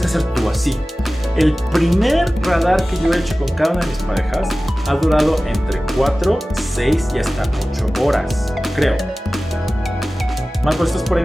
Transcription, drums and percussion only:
0.03 kick loud
0.03 closed hi-hat medium
0.03 high conga medium
0.20 closed hi-hat medium
0.37 snare loud
0.37 closed hi-hat medium
0.55 kick loud
0.55 closed hi-hat medium
0.55 muted conga medium
0.55 high conga medium
0.72 closed hi-hat medium
0.89 closed hi-hat medium
0.99 high conga medium
1.06 snare loud
1.06 closed hi-hat medium
1.24 closed hi-hat medium
1.41 kick loud
1.41 closed hi-hat medium
1.41 high conga medium
1.58 closed hi-hat medium
1.67 muted conga soft
1.75 snare loud
1.75 closed hi-hat medium
1.92 kick loud
1.92 closed hi-hat medium
1.92 muted conga medium
1.92 high conga medium
2.02 snare soft
2.10 closed hi-hat medium
2.27 kick loud
2.27 closed hi-hat medium
2.36 high conga medium
2.45 snare loud
2.45 closed hi-hat medium
2.53 kick medium
2.62 closed hi-hat medium
2.79 kick loud
2.79 closed hi-hat medium
2.79 crash medium
2.79 high conga loud
2.96 closed hi-hat medium
3.13 snare loud
3.13 closed hi-hat loud
3.30 kick loud
3.30 closed hi-hat medium
3.30 muted conga medium
3.30 high conga medium
3.48 closed hi-hat loud
3.65 closed hi-hat medium
3.74 high conga loud
3.82 snare loud
3.82 closed hi-hat loud
4.00 closed hi-hat medium
4.17 kick loud
4.17 closed hi-hat loud
4.17 high conga loud
4.34 closed hi-hat medium
4.51 snare loud
4.51 closed hi-hat medium
4.68 kick loud
4.68 closed hi-hat medium
4.68 muted conga medium
4.68 high conga medium
4.77 snare soft
4.86 closed hi-hat loud
5.03 kick loud
5.03 closed hi-hat medium
5.12 high conga loud
5.20 snare loud
5.20 closed hi-hat medium
5.29 kick medium
5.37 closed hi-hat medium
5.55 kick loud
5.55 closed hi-hat loud
5.55 high conga loud
5.72 closed hi-hat medium
5.89 snare loud
5.89 closed hi-hat loud
6.06 kick loud
6.06 closed hi-hat medium
6.06 muted conga medium
6.06 high conga medium
6.24 closed hi-hat medium
6.41 closed hi-hat medium
6.50 high conga medium
6.58 snare loud
6.58 closed hi-hat medium
6.75 closed hi-hat medium
6.92 kick loud
6.92 closed hi-hat medium
6.92 high conga medium
7.10 closed hi-hat medium
7.27 snare loud
7.27 closed hi-hat medium
7.44 kick loud
7.44 closed hi-hat medium
7.44 muted conga medium
7.44 high conga medium
7.53 snare soft
7.62 closed hi-hat medium
7.79 kick loud
7.79 closed hi-hat medium
7.88 high conga loud
7.96 snare loud
7.96 closed hi-hat medium
8.05 kick medium
8.13 closed hi-hat medium
8.30 kick loud
8.30 closed hi-hat medium
8.30 high conga loud
8.48 closed hi-hat medium
8.65 snare loud
8.65 closed hi-hat medium
8.82 kick loud
8.82 closed hi-hat medium
8.82 muted conga medium
8.82 high conga medium
8.99 closed hi-hat medium
9.17 closed hi-hat medium
9.26 high conga loud
9.34 snare loud
9.34 closed hi-hat medium
9.51 closed hi-hat medium
9.68 kick loud
9.68 closed hi-hat medium
9.68 high conga medium
9.86 closed hi-hat medium
10.03 snare loud
10.03 closed hi-hat medium
10.20 kick loud
10.20 closed hi-hat medium
10.20 muted conga medium
10.20 high conga medium
10.29 snare soft
10.37 closed hi-hat medium
10.55 kick loud
10.55 closed hi-hat medium
10.63 high conga medium
10.72 snare loud
10.72 closed hi-hat medium
10.81 kick medium
10.89 closed hi-hat medium
11.06 kick loud
11.06 closed hi-hat medium
11.06 high conga medium

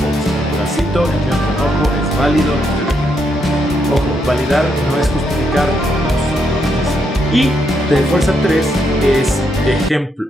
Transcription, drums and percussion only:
0.00 closed hi-hat medium
0.13 closed hi-hat medium
0.26 snare loud
0.26 closed hi-hat medium
0.53 closed hi-hat medium
0.66 closed hi-hat medium
0.79 kick medium
0.79 closed hi-hat medium
1.05 closed hi-hat medium
1.32 snare loud
1.32 closed hi-hat medium
1.58 closed hi-hat medium
1.84 kick loud
1.84 closed hi-hat medium
2.11 closed hi-hat medium
2.38 snare loud
2.38 closed hi-hat medium
2.64 closed hi-hat medium
2.90 kick loud
2.90 closed hi-hat medium
3.17 closed hi-hat medium
3.43 snare medium
3.43 closed hi-hat medium
3.70 closed hi-hat medium
3.84 closed hi-hat soft
3.96 kick loud
3.96 closed hi-hat medium
4.25 closed hi-hat medium
4.38 closed hi-hat medium
4.50 snare loud
4.50 closed hi-hat medium
4.77 closed hi-hat medium
4.90 closed hi-hat medium
5.03 kick loud
5.03 closed hi-hat medium
5.30 snare soft
5.30 closed hi-hat medium
5.57 snare loud
5.57 closed hi-hat medium
5.84 closed hi-hat medium
6.10 kick loud
6.10 closed hi-hat medium
6.36 closed hi-hat medium
6.63 snare loud
6.63 closed hi-hat medium
6.90 closed hi-hat medium
7.15 kick medium
7.15 closed hi-hat medium
7.42 closed hi-hat medium
7.69 snare loud
7.69 closed hi-hat medium
7.96 closed hi-hat medium
8.09 closed hi-hat medium
8.22 kick loud
8.22 closed hi-hat medium
8.49 closed hi-hat medium
8.62 closed hi-hat medium
8.74 snare loud
8.74 closed hi-hat medium
9.01 closed hi-hat medium
9.14 closed hi-hat medium
9.27 kick loud
9.27 closed hi-hat medium
9.54 closed hi-hat medium
9.80 snare loud
9.80 closed hi-hat medium

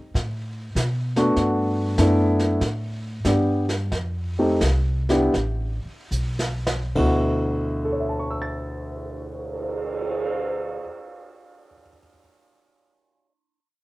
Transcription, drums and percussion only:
0.15 brush sweep soft
0.15 kick soft
0.15 snare soft
0.76 kick soft
0.76 snare medium
0.76 hi-hat pedal medium
1.16 snare soft
1.36 brush sweep soft
1.36 kick soft
1.36 snare soft
1.98 kick soft
1.98 snare medium
1.98 hi-hat pedal medium
2.39 snare soft
2.61 brush sweep soft
2.61 kick soft
2.61 snare soft
3.25 kick soft
3.25 snare medium
3.25 hi-hat pedal medium
3.69 snare soft
3.92 brush sweep soft
3.92 kick soft
3.92 snare soft
4.61 kick soft
4.61 snare medium
4.61 hi-hat pedal medium
5.09 snare soft
5.34 brush sweep soft
5.34 kick soft
5.34 snare soft
6.12 hi-hat pedal soft
6.39 snare medium
6.67 snare medium
6.95 kick soft
6.95 crash medium
7.53 cymbal swell soft

